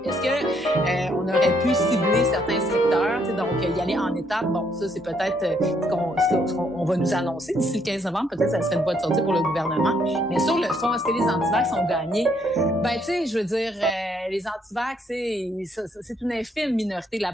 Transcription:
0.06 upright piano F#2, saxophone section C#4 G#4 A#4 D#5
0.29 saxophone section C#4 G#4 A#4 D#5
0.40 upright piano G#3 A#3 D#4 E4 F#4, saxophone section A#3 E4 G#4 C#5
0.64 saxophone section C#4 G#4 A#4 D#5
0.75 upright piano C#2 C#3
1.09 upright piano G#3 A#3 D#4 E4 F#4
1.32 saxophone section A3 E4 G4 C5
1.45 upright piano F2
1.67 saxophone section C4 G4 A4 D5
1.79 upright piano F3 G3 A3 E4
2.01 saxophone section A3 E4 G4 C5
2.13 upright piano C2
2.35 saxophone section G3 C4 E4 A4
2.48 upright piano F3 G3 A3 E4, saxophone section G3 C4 E4 A4
2.70 saxophone section G3 D4 F4 A#4
2.84 upright piano G2
3.06 saxophone section F3 A#3 D4 G4
3.18 upright piano G3 A#3 F4
3.42 saxophone section G3 D4 E4 A4
3.51 upright piano C2
3.87 upright piano A3 A#3 C4 D4 E4
4.41 upright piano F3 A3 E4
5.13 upright piano F5
5.27 upright piano D5
5.50 upright piano C5
5.60 upright piano D#3 F#3 C#4 C#5
5.82 upright piano D#5
5.98 upright piano F5
6.17 upright piano F#5
6.30 upright piano G#2 F#3 C4 F5
6.99 upright piano C#3 F3 C4
7.55 upright piano C#3 F3 C4
8.38 upright piano A#2 G#3 C#4 C#5
8.60 upright piano D5
8.75 upright piano D#5
8.94 upright piano F5
9.09 upright piano D#3 G3 C#4 G5
9.30 upright piano A#5
9.45 upright piano C#6
9.65 upright piano C6
9.77 upright piano G#2 G3 C4 A#5
10.00 upright piano D#5
10.15 upright piano G5
10.35 upright piano G#2 G3 C4 A#5
10.50 upright piano C6
10.70 upright piano D#6
10.84 upright piano D6
11.05 upright piano C6
11.18 upright piano F#2 E3 A#3 A#5
11.41 upright piano G#5
11.55 upright piano F#5
11.76 upright piano F5
11.90 upright piano E5
12.12 upright piano D#5
12.25 upright piano C#5
12.44 upright piano C5
12.56 upright piano F2 E3 A3 D5
13.83 upright piano E5

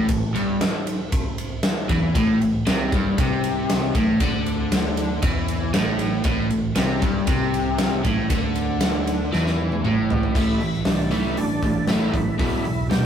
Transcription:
0.09 fingered electric bass A1, overdriven electric guitar A2, kick, ride
0.34 fingered electric bass G1, overdriven electric guitar G2, ride
0.61 snare, ride
0.87 ride
1.12 kick, ride
1.38 ride
1.63 snare, ride
1.89 fingered electric bass E2, overdriven electric guitar E3, kick, ride
2.15 fingered electric bass A1, overdriven electric guitar A2, kick, ride
2.41 fingered electric bass A1, overdriven electric guitar A2, ride
2.67 fingered electric bass C2, overdriven electric guitar C3, snare, ride
2.92 fingered electric bass G1, overdriven electric guitar G2, kick, ride
3.18 fingered electric bass C2, overdriven electric guitar C3, kick, ride
3.44 ride
3.70 snare, ride
3.94 fingered electric bass A1, overdriven electric guitar A2, kick, ride
4.20 fingered electric bass D2, overdriven electric guitar D3, kick, ride
4.46 ride
4.72 snare, ride
4.97 ride
5.22 fingered electric bass E2, overdriven electric guitar E3, kick, ride
5.48 ride
5.74 fingered electric bass A1, overdriven electric guitar A2, snare, ride
5.99 ride
6.24 fingered electric bass A1, overdriven electric guitar A2, kick, ride
6.50 fingered electric bass A1, overdriven electric guitar A2, ride
6.76 fingered electric bass C2, overdriven electric guitar C3, snare, ride
7.01 fingered electric bass G1, overdriven electric guitar G2, kick, ride
7.27 fingered electric bass C2, overdriven electric guitar C3, kick, ride
7.54 ride
7.78 snare, ride
8.04 fingered electric bass A1, overdriven electric guitar A2, kick, ride
8.30 fingered electric bass D2, overdriven electric guitar D3, kick, ride
8.56 ride
8.81 snare, ride
9.07 ride
9.32 fingered electric bass E2, overdriven electric guitar E3, snare
9.46 snare
9.72 high tom
9.84 fingered electric bass A1, overdriven electric guitar A2, mid tom
10.10 floor tom
10.23 floor tom
10.32 fingered electric bass A1, overdriven electric guitar A2 E3 A3, tonewheel organ E4, kick, crash
10.59 fingered electric bass A1, overdriven electric guitar A2 E3, open hi-hat
10.74 snare
10.85 fingered electric bass C2, overdriven electric guitar A2 E3, tonewheel organ D4, snare, open hi-hat
11.11 overdriven electric guitar A2 E3 A3, tonewheel organ E4, open hi-hat
11.37 fingered electric bass G1, overdriven electric guitar A2 E3, tonewheel organ D4, open hi-hat
11.63 fingered electric bass A1, overdriven electric guitar A2 E3, kick, open hi-hat
11.87 fingered electric bass A1, overdriven electric guitar A2 E3 A3, tonewheel organ E4, snare, open hi-hat
12.14 fingered electric bass A1, overdriven electric guitar A2 E3, kick, open hi-hat
12.38 fingered electric bass B1, overdriven electric guitar E2 B2 E3, tonewheel organ E4, kick, open hi-hat
12.64 fingered electric bass B1, overdriven electric guitar E2 B2, open hi-hat
12.89 fingered electric bass D2, overdriven electric guitar E2 B2, tonewheel organ G4, snare, open hi-hat

